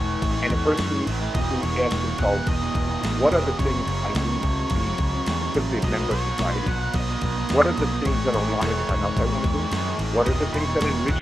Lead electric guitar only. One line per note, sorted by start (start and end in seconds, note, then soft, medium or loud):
0.00 1.02 C#5 medium
1.34 1.62 D#5 loud
1.62 2.20 C#5 medium
2.19 2.47 F#5 loud
2.48 3.58 D#5 loud
3.59 4.11 C#5 loud
4.17 5.52 C#5 medium
5.84 6.11 D#5 loud
6.11 6.56 C#5 loud
6.56 6.68 B4 loud
6.68 6.96 F#5 loud
6.95 8.06 D#5 loud
8.06 8.59 C#5 loud
8.60 9.95 C#5 medium
10.26 10.53 D#5 loud
10.53 11.10 C#5 loud
11.09 11.20 F#5 loud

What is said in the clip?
And a person needs to ask himself, what are the things I need to be simply a member of society? What are the things that are in with the parnas I want to do? What are the things that enrich